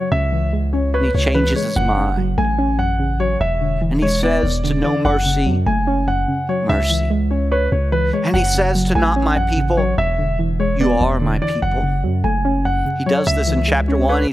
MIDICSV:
0, 0, Header, 1, 4, 480
1, 0, Start_track
1, 0, Key_signature, 3, "minor"
1, 0, Tempo, 410959
1, 137, Time_signature, 4, 2, 24, 8
1, 16678, End_track
2, 0, Start_track
2, 0, Title_t, "Grand piano"
2, 0, Program_c, 0, 0
2, 136, Note_on_c, 0, 76, 102
2, 588, Note_off_c, 0, 76, 0
2, 851, Note_on_c, 0, 73, 68
2, 1036, Note_off_c, 0, 73, 0
2, 1098, Note_on_c, 0, 71, 85
2, 1280, Note_off_c, 0, 71, 0
2, 1336, Note_on_c, 0, 73, 73
2, 1519, Note_off_c, 0, 73, 0
2, 1573, Note_on_c, 0, 71, 90
2, 1757, Note_off_c, 0, 71, 0
2, 1818, Note_on_c, 0, 73, 77
2, 2000, Note_off_c, 0, 73, 0
2, 2059, Note_on_c, 0, 78, 93
2, 2509, Note_off_c, 0, 78, 0
2, 2778, Note_on_c, 0, 80, 85
2, 3229, Note_off_c, 0, 80, 0
2, 3256, Note_on_c, 0, 78, 80
2, 3708, Note_off_c, 0, 78, 0
2, 3737, Note_on_c, 0, 73, 84
2, 3919, Note_off_c, 0, 73, 0
2, 3980, Note_on_c, 0, 76, 92
2, 4430, Note_off_c, 0, 76, 0
2, 4698, Note_on_c, 0, 73, 86
2, 4880, Note_off_c, 0, 73, 0
2, 4942, Note_on_c, 0, 74, 87
2, 5616, Note_off_c, 0, 74, 0
2, 5657, Note_on_c, 0, 74, 82
2, 5840, Note_off_c, 0, 74, 0
2, 5897, Note_on_c, 0, 78, 86
2, 6348, Note_off_c, 0, 78, 0
2, 6616, Note_on_c, 0, 80, 78
2, 7068, Note_off_c, 0, 80, 0
2, 7099, Note_on_c, 0, 78, 81
2, 7549, Note_off_c, 0, 78, 0
2, 7580, Note_on_c, 0, 73, 80
2, 7761, Note_off_c, 0, 73, 0
2, 7819, Note_on_c, 0, 76, 106
2, 8269, Note_off_c, 0, 76, 0
2, 8533, Note_on_c, 0, 73, 65
2, 8717, Note_off_c, 0, 73, 0
2, 8780, Note_on_c, 0, 71, 89
2, 8961, Note_off_c, 0, 71, 0
2, 9017, Note_on_c, 0, 73, 74
2, 9199, Note_off_c, 0, 73, 0
2, 9254, Note_on_c, 0, 71, 95
2, 9437, Note_off_c, 0, 71, 0
2, 9499, Note_on_c, 0, 73, 79
2, 9681, Note_off_c, 0, 73, 0
2, 9738, Note_on_c, 0, 78, 90
2, 10189, Note_off_c, 0, 78, 0
2, 10457, Note_on_c, 0, 80, 84
2, 10908, Note_off_c, 0, 80, 0
2, 10937, Note_on_c, 0, 78, 82
2, 11388, Note_off_c, 0, 78, 0
2, 11415, Note_on_c, 0, 73, 82
2, 11598, Note_off_c, 0, 73, 0
2, 11659, Note_on_c, 0, 76, 94
2, 12109, Note_off_c, 0, 76, 0
2, 12378, Note_on_c, 0, 73, 79
2, 12560, Note_off_c, 0, 73, 0
2, 12622, Note_on_c, 0, 74, 85
2, 13296, Note_off_c, 0, 74, 0
2, 13336, Note_on_c, 0, 74, 84
2, 13519, Note_off_c, 0, 74, 0
2, 13577, Note_on_c, 0, 78, 87
2, 14028, Note_off_c, 0, 78, 0
2, 14297, Note_on_c, 0, 80, 75
2, 14748, Note_off_c, 0, 80, 0
2, 14778, Note_on_c, 0, 78, 86
2, 15229, Note_off_c, 0, 78, 0
2, 15259, Note_on_c, 0, 73, 80
2, 15440, Note_off_c, 0, 73, 0
2, 15498, Note_on_c, 0, 76, 102
2, 15948, Note_off_c, 0, 76, 0
2, 16213, Note_on_c, 0, 73, 69
2, 16396, Note_off_c, 0, 73, 0
2, 16459, Note_on_c, 0, 71, 82
2, 16640, Note_off_c, 0, 71, 0
2, 16678, End_track
3, 0, Start_track
3, 0, Title_t, "Synth pluck"
3, 0, Program_c, 1, 84
3, 0, Note_on_c, 1, 42, 75
3, 0, Note_on_c, 1, 49, 80
3, 0, Note_on_c, 1, 54, 88
3, 0, Note_on_c, 1, 57, 84
3, 0, Note_on_c, 1, 61, 103
3, 122, Note_off_c, 1, 49, 0
3, 136, Note_off_c, 1, 42, 0
3, 136, Note_off_c, 1, 54, 0
3, 136, Note_on_c, 1, 49, 96
3, 137, Note_off_c, 1, 57, 0
3, 137, Note_off_c, 1, 61, 0
3, 376, Note_on_c, 1, 52, 81
3, 616, Note_on_c, 1, 56, 80
3, 855, Note_on_c, 1, 61, 87
3, 1097, Note_on_c, 1, 73, 103
3, 1323, Note_off_c, 1, 49, 0
3, 1337, Note_on_c, 1, 49, 77
3, 1560, Note_off_c, 1, 52, 0
3, 1574, Note_on_c, 1, 52, 90
3, 1802, Note_off_c, 1, 56, 0
3, 1816, Note_on_c, 1, 56, 79
3, 2056, Note_off_c, 1, 52, 0
3, 2056, Note_off_c, 1, 56, 0
3, 2056, Note_off_c, 1, 61, 0
3, 2056, Note_on_c, 1, 42, 95
3, 2057, Note_off_c, 1, 49, 0
3, 2057, Note_off_c, 1, 73, 0
3, 2298, Note_on_c, 1, 49, 82
3, 2537, Note_on_c, 1, 54, 88
3, 2776, Note_on_c, 1, 57, 81
3, 3018, Note_on_c, 1, 61, 108
3, 3241, Note_off_c, 1, 42, 0
3, 3255, Note_on_c, 1, 42, 79
3, 3482, Note_off_c, 1, 49, 0
3, 3496, Note_on_c, 1, 49, 87
3, 3721, Note_off_c, 1, 54, 0
3, 3735, Note_on_c, 1, 54, 90
3, 3975, Note_on_c, 1, 40, 92
3, 3976, Note_off_c, 1, 42, 0
3, 3976, Note_off_c, 1, 49, 0
3, 3976, Note_off_c, 1, 54, 0
3, 3977, Note_off_c, 1, 57, 0
3, 3977, Note_off_c, 1, 61, 0
3, 4215, Note_on_c, 1, 50, 81
3, 4455, Note_on_c, 1, 52, 94
3, 4695, Note_on_c, 1, 56, 84
3, 4939, Note_on_c, 1, 59, 103
3, 5162, Note_off_c, 1, 40, 0
3, 5176, Note_on_c, 1, 40, 78
3, 5402, Note_off_c, 1, 50, 0
3, 5416, Note_on_c, 1, 50, 94
3, 5642, Note_off_c, 1, 52, 0
3, 5656, Note_on_c, 1, 52, 87
3, 5895, Note_on_c, 1, 42, 89
3, 5896, Note_off_c, 1, 40, 0
3, 5896, Note_off_c, 1, 50, 0
3, 5896, Note_off_c, 1, 52, 0
3, 5896, Note_off_c, 1, 56, 0
3, 5898, Note_off_c, 1, 59, 0
3, 6136, Note_on_c, 1, 49, 81
3, 6377, Note_on_c, 1, 54, 87
3, 6617, Note_on_c, 1, 57, 89
3, 6858, Note_on_c, 1, 61, 108
3, 7082, Note_off_c, 1, 42, 0
3, 7096, Note_on_c, 1, 42, 75
3, 7322, Note_off_c, 1, 49, 0
3, 7336, Note_on_c, 1, 49, 81
3, 7562, Note_off_c, 1, 54, 0
3, 7576, Note_on_c, 1, 54, 86
3, 7803, Note_off_c, 1, 49, 0
3, 7816, Note_off_c, 1, 42, 0
3, 7817, Note_off_c, 1, 54, 0
3, 7817, Note_off_c, 1, 57, 0
3, 7817, Note_off_c, 1, 61, 0
3, 7817, Note_on_c, 1, 49, 95
3, 8057, Note_on_c, 1, 52, 80
3, 8296, Note_on_c, 1, 56, 82
3, 8535, Note_on_c, 1, 61, 85
3, 8777, Note_on_c, 1, 73, 100
3, 9004, Note_off_c, 1, 49, 0
3, 9018, Note_on_c, 1, 49, 77
3, 9242, Note_off_c, 1, 52, 0
3, 9256, Note_on_c, 1, 52, 93
3, 9484, Note_off_c, 1, 56, 0
3, 9498, Note_on_c, 1, 56, 81
3, 9736, Note_off_c, 1, 52, 0
3, 9736, Note_off_c, 1, 61, 0
3, 9737, Note_off_c, 1, 49, 0
3, 9737, Note_off_c, 1, 73, 0
3, 9737, Note_on_c, 1, 42, 91
3, 9738, Note_off_c, 1, 56, 0
3, 9979, Note_on_c, 1, 49, 80
3, 10218, Note_on_c, 1, 54, 90
3, 10458, Note_on_c, 1, 57, 83
3, 10698, Note_on_c, 1, 61, 106
3, 10921, Note_off_c, 1, 42, 0
3, 10936, Note_on_c, 1, 42, 81
3, 11163, Note_off_c, 1, 49, 0
3, 11177, Note_on_c, 1, 49, 83
3, 11402, Note_off_c, 1, 54, 0
3, 11416, Note_on_c, 1, 54, 87
3, 11655, Note_on_c, 1, 40, 90
3, 11656, Note_off_c, 1, 42, 0
3, 11657, Note_off_c, 1, 49, 0
3, 11657, Note_off_c, 1, 54, 0
3, 11657, Note_off_c, 1, 57, 0
3, 11657, Note_off_c, 1, 61, 0
3, 11896, Note_on_c, 1, 50, 79
3, 12135, Note_on_c, 1, 52, 89
3, 12376, Note_on_c, 1, 56, 87
3, 12619, Note_on_c, 1, 59, 100
3, 12842, Note_off_c, 1, 40, 0
3, 12856, Note_on_c, 1, 40, 79
3, 13081, Note_off_c, 1, 50, 0
3, 13095, Note_on_c, 1, 50, 91
3, 13322, Note_off_c, 1, 52, 0
3, 13336, Note_on_c, 1, 52, 85
3, 13576, Note_off_c, 1, 40, 0
3, 13576, Note_off_c, 1, 50, 0
3, 13576, Note_off_c, 1, 52, 0
3, 13576, Note_off_c, 1, 56, 0
3, 13576, Note_on_c, 1, 42, 92
3, 13578, Note_off_c, 1, 59, 0
3, 13818, Note_on_c, 1, 49, 76
3, 14058, Note_on_c, 1, 54, 87
3, 14299, Note_on_c, 1, 57, 86
3, 14538, Note_on_c, 1, 61, 105
3, 14762, Note_off_c, 1, 42, 0
3, 14776, Note_on_c, 1, 42, 76
3, 15002, Note_off_c, 1, 49, 0
3, 15016, Note_on_c, 1, 49, 77
3, 15242, Note_off_c, 1, 54, 0
3, 15256, Note_on_c, 1, 54, 91
3, 15483, Note_off_c, 1, 49, 0
3, 15496, Note_off_c, 1, 42, 0
3, 15497, Note_off_c, 1, 54, 0
3, 15497, Note_on_c, 1, 49, 95
3, 15498, Note_off_c, 1, 57, 0
3, 15498, Note_off_c, 1, 61, 0
3, 15737, Note_on_c, 1, 52, 81
3, 15977, Note_on_c, 1, 56, 84
3, 16216, Note_on_c, 1, 61, 85
3, 16458, Note_on_c, 1, 73, 103
3, 16678, Note_off_c, 1, 49, 0
3, 16678, Note_off_c, 1, 52, 0
3, 16678, Note_off_c, 1, 56, 0
3, 16678, Note_off_c, 1, 61, 0
3, 16678, Note_off_c, 1, 73, 0
3, 16678, End_track
4, 0, Start_track
4, 0, Title_t, "808-style bass"
4, 0, Program_c, 2, 38
4, 136, Note_on_c, 2, 37, 114
4, 1290, Note_off_c, 2, 37, 0
4, 1337, Note_on_c, 2, 37, 108
4, 1798, Note_off_c, 2, 37, 0
4, 2057, Note_on_c, 2, 30, 115
4, 2748, Note_off_c, 2, 30, 0
4, 2777, Note_on_c, 2, 33, 102
4, 3930, Note_off_c, 2, 33, 0
4, 3976, Note_on_c, 2, 28, 111
4, 5130, Note_off_c, 2, 28, 0
4, 5177, Note_on_c, 2, 28, 104
4, 5637, Note_off_c, 2, 28, 0
4, 5897, Note_on_c, 2, 30, 109
4, 6377, Note_on_c, 2, 42, 101
4, 6395, Note_off_c, 2, 30, 0
4, 6605, Note_off_c, 2, 42, 0
4, 6618, Note_on_c, 2, 30, 103
4, 7309, Note_off_c, 2, 30, 0
4, 7818, Note_on_c, 2, 37, 112
4, 8971, Note_off_c, 2, 37, 0
4, 9017, Note_on_c, 2, 37, 107
4, 9478, Note_off_c, 2, 37, 0
4, 9737, Note_on_c, 2, 30, 114
4, 10428, Note_off_c, 2, 30, 0
4, 10457, Note_on_c, 2, 33, 104
4, 11610, Note_off_c, 2, 33, 0
4, 11657, Note_on_c, 2, 28, 115
4, 12810, Note_off_c, 2, 28, 0
4, 12856, Note_on_c, 2, 28, 108
4, 13317, Note_off_c, 2, 28, 0
4, 13576, Note_on_c, 2, 30, 107
4, 14057, Note_on_c, 2, 42, 98
4, 14074, Note_off_c, 2, 30, 0
4, 14285, Note_off_c, 2, 42, 0
4, 14297, Note_on_c, 2, 30, 105
4, 14988, Note_off_c, 2, 30, 0
4, 15497, Note_on_c, 2, 37, 114
4, 16650, Note_off_c, 2, 37, 0
4, 16678, End_track
0, 0, End_of_file